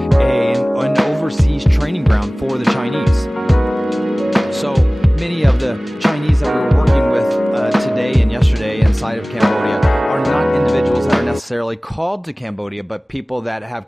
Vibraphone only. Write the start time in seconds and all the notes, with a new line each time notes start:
0.13 C#5
0.82 D#5
3.51 B4
4.19 C#5
6.88 C#5
7.58 D#5
10.27 B4
10.96 G#4